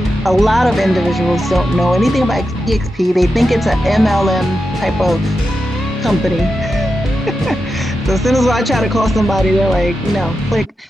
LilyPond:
<<
  \new Staff \with { instrumentName = "Lead electric guitar" } { \time 4/4 \key cis \minor \tempo 4 = 90 r4 <e'' gis''>8 <fis'' b''>8 <gis'' cis'''>8 cis'''4 r8 | r4 <e'' gis''>8 <fis'' b''>8 <gis'' cis'''>8 gis''4 r8 | b'8 cis''4 e''8 e''8 cis''4 r8 | r1 | }
  \new Staff \with { instrumentName = "Distorted electric guitar" } { \clef bass \time 4/4 \key cis \minor <cis, gis,>16 <cis, gis,>16 <e, b, e>8 <cis, gis, cis>4~ <cis, gis, cis>16 <b, fis b>8. <cis, gis, cis>8 <cis, gis,>16 <cis, gis,>16~ | <cis, gis,>16 r8 <dis, ais, dis>8. <dis, ais, dis>8. <cis, gis,>16 <fis, cis fis>8 <gis, dis gis>4 | <cis, gis, cis>2.~ <cis, gis, cis>8 <cis, gis, cis>8 | <cis, gis, cis>2.~ <cis, gis, cis>8 <cis, gis, cis>8 | }
  \new Staff \with { instrumentName = "Distorted electric guitar" } { \clef bass \time 4/4 \key cis \minor <cis, gis,>16 <cis, gis,>16 <e, b, e>8 <cis, gis, cis>4~ <cis, gis, cis>16 <b, fis b>8. <cis, gis, cis>8 <cis, gis,>16 <cis, gis,>16~ | <cis, gis,>16 r8 <dis, ais, dis>8. <dis, ais, dis>8. <cis, gis,>16 <fis, cis fis>8 <gis, dis gis>4 | <cis, gis, cis>2~ <cis, gis, cis>8 <cis, gis, cis>8 <cis, gis, cis>4 | <cis, gis, cis>2~ <cis, gis, cis>8 <cis, gis, cis>8 <cis, gis, cis>4 | }
  \new Staff \with { instrumentName = "Distorted electric guitar" } { \clef bass \time 4/4 \key cis \minor <cis, gis,>16 <cis, gis,>16 <e, b, e>8 <cis, gis, cis>4~ <cis, gis, cis>16 <b, fis b>8. <cis, gis, cis>8 <cis, gis,>16 <cis, gis,>16~ | <cis, gis,>16 r8 <dis, ais, dis>8. <dis, ais, dis>8. <cis, gis,>16 <fis, cis fis>8 <gis, dis gis>4 | <cis, gis, cis>8 <cis, gis, cis>8 <cis, gis, cis>8 <cis, gis, cis>8 <cis, gis, cis>8 <cis, gis, cis>8 <cis, gis, cis>8 <cis, gis, cis>8 | <cis, gis, cis>8 <cis, gis, cis>8 <cis, gis, cis>8 <cis, gis, cis>8 <cis, gis, cis>8 <cis, gis, cis>8 <cis, gis, cis>8 <cis, gis, cis>8 | }
  \new Staff \with { instrumentName = "Fingered electric bass" } { \clef bass \time 4/4 \key cis \minor cis,,16 cis,,16 e,,8 cis,,4~ cis,,16 b,,8. cis,,8 cis,,16 cis,,16~ | cis,,16 r8 dis,,8. dis,,8. cis,,16 fis,,8 gis,,4 | cis,,4 gis,,8 e,,8 gis,,4 fis,,8 e,,8 | cis,,4 gis,,8 e,,8 gis,,4 fis,,8 g,,8 | }
  \new DrumStaff \with { instrumentName = "Drums" } \drummode { \time 4/4 <bd cymr>8 <bd cymr>8 <cymr sn>8 cymr8 cymr16 bd16 cymr8 <cymr sn>8 cymr8 | <bd cymr>8 cymr16 <bd sn>16 <cymr sn>8 <bd cymr>8 sn8 sn8 sn16 toml16 sn16 sn16 | <cymc bd>8 cymc8 <cymc sn>8 <cymc bd>8 <cymc bd>8 <cymc bd>8 <cymc sn>8 cymc8 | <cymc bd>8 <cymc sn>8 <cymc sn>8 <cymc bd>16 sn16 <cymc bd>8 <cymc bd>8 <cymc sn>8 cymc8 | }
>>